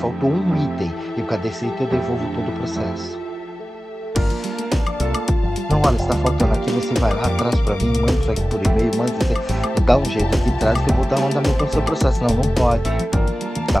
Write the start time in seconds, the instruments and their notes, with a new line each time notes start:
Already playing: grand piano F2 A3 C4 E4 G4, string section F3 G4 A4 E5, soft synth lead D4
0.51 grand piano F2 A3 C4 E4 G4, soft synth lead C4
0.80 soft synth lead E4
1.36 soft synth lead A4
1.64 soft synth lead G4
1.91 grand piano F2 A3 C4 E4 G4
2.20 soft synth lead D4
2.48 soft synth lead E4
2.76 grand piano F2 A3 C4 E4 G4
3.04 soft synth lead F4
3.60 soft synth lead A4
4.15 fingered electric bass G1, synth arpeggio sound D3, grand piano A#3 D4 F4 A#4, soft synth lead A#4, string section F5 A5, kick, closed hi-hat, crash
4.30 synth arpeggio sound F3, closed hi-hat
4.44 synth arpeggio sound G3, open hi-hat
4.59 synth arpeggio sound A3, closed hi-hat
4.72 synth arpeggio sound D3, soft synth lead D5, kick, snare, closed hi-hat
4.87 synth arpeggio sound F3, closed hi-hat, high woodblock
5.00 fingered electric bass C2, synth arpeggio sound G3, grand piano A#3 D4 F4 A4, open hi-hat
5.14 synth arpeggio sound A3, closed hi-hat, high woodblock
5.28 synth arpeggio sound D3, soft synth lead F4, muted fingered electric bass stroke, kick, closed hi-hat
5.43 fingered electric bass G1, synth arpeggio sound F3
5.56 synth arpeggio sound G3, open hi-hat
5.71 fingered electric bass G1, synth arpeggio sound A3, closed hi-hat
5.84 synth arpeggio sound D3, soft synth lead F4, kick, snare, closed hi-hat
5.99 fingered electric bass F1, synth arpeggio sound F3, closed hi-hat
6.12 fingered electric bass D2, synth arpeggio sound G3, open hi-hat
6.26 synth arpeggio sound A3, closed hi-hat, high woodblock
6.40 fingered electric bass C2, synth arpeggio sound D3, grand piano A#3 D4 F4 G4, soft synth lead G4, string section A#4 D6, kick, closed hi-hat
6.54 synth arpeggio sound F3, closed hi-hat
6.68 synth arpeggio sound G3, snare, open hi-hat
6.83 synth arpeggio sound A#3, closed hi-hat
6.96 synth arpeggio sound D3, soft synth lead A#4, kick, snare, closed hi-hat
7.11 synth arpeggio sound F3, closed hi-hat, high woodblock
7.24 fingered electric bass F2, synth arpeggio sound G3, grand piano A#3 D4 F4 G4, open hi-hat
7.39 synth arpeggio sound A#3, closed hi-hat, high woodblock
7.52 synth arpeggio sound D3, soft synth lead A#4, kick, closed hi-hat
7.67 synth arpeggio sound F3, closed hi-hat
7.80 fingered electric bass C2, synth arpeggio sound G3, open hi-hat
7.95 synth arpeggio sound A#3, closed hi-hat
8.08 synth arpeggio sound D3, soft synth lead A4, kick, snare, closed hi-hat
8.23 synth arpeggio sound F3, closed hi-hat
8.36 fingered electric bass F1, synth arpeggio sound G3, string section G4 E5 A5, open hi-hat
8.51 synth arpeggio sound A3, open hi-hat
8.64 fingered electric bass F1, synth arpeggio sound E3, grand piano A3 C4 E4 G4, soft synth lead A4, kick, closed hi-hat
8.79 synth arpeggio sound F3, closed hi-hat
8.93 synth arpeggio sound G3, open hi-hat
9.07 synth arpeggio sound A3, closed hi-hat
9.21 synth arpeggio sound E3, soft synth lead C5, kick, snare, closed hi-hat
9.36 synth arpeggio sound F3, closed hi-hat, high woodblock
9.49 fingered electric bass A1, synth arpeggio sound G3, grand piano A3 C4 E4 G4, open hi-hat
9.64 synth arpeggio sound A3, closed hi-hat, high woodblock
9.77 synth arpeggio sound E3, soft synth lead E4, muted fingered electric bass stroke, kick, closed hi-hat
9.91 fingered electric bass F1, synth arpeggio sound F3
10.05 synth arpeggio sound G3, open hi-hat
10.19 fingered electric bass F1, synth arpeggio sound A3, closed hi-hat
10.32 synth arpeggio sound E3, soft synth lead F4, kick, snare, closed hi-hat
10.47 fingered electric bass C2, synth arpeggio sound F3, closed hi-hat
10.61 fingered electric bass C2, synth arpeggio sound G3, open hi-hat
10.75 synth arpeggio sound A3, closed hi-hat, high woodblock
10.89 fingered electric bass F1, synth arpeggio sound E3, grand piano A3 C4 E4 G4, soft synth lead G4, kick, closed hi-hat
11.03 synth arpeggio sound F3, closed hi-hat
11.16 synth arpeggio sound G3, snare, open hi-hat
11.31 synth arpeggio sound A3, closed hi-hat
11.44 synth arpeggio sound E3, soft synth lead C5, kick, snare, closed hi-hat
11.59 synth arpeggio sound F3, closed hi-hat, high woodblock
11.73 fingered electric bass A1, synth arpeggio sound G3, grand piano A3 C4 E4 G4, open hi-hat
11.87 synth arpeggio sound A3, closed hi-hat, high woodblock
12.01 synth arpeggio sound E3, soft synth lead A4, kick, closed hi-hat
12.15 synth arpeggio sound F3, closed hi-hat
12.29 fingered electric bass F1, synth arpeggio sound A3, open hi-hat
12.43 synth arpeggio sound A3, closed hi-hat
12.57 synth arpeggio sound F3, soft synth lead A4, kick, snare, closed hi-hat
12.71 synth arpeggio sound G3, closed hi-hat
12.85 fingered electric bass A1, grand piano A3 C4 E4 A4, synth arpeggio sound A3, open hi-hat
12.99 synth arpeggio sound F3, open hi-hat
13.12 fingered electric bass G1, synth arpeggio sound D3, grand piano A#3 D4 F4 A#4, soft synth lead A#4, string section F5 A5, kick, closed hi-hat, high conga
13.28 synth arpeggio sound F3, closed hi-hat
13.41 synth arpeggio sound G3, open hi-hat
13.55 synth arpeggio sound A3, closed hi-hat, high conga
13.68 synth arpeggio sound D3, soft synth lead D5, kick, snare, closed hi-hat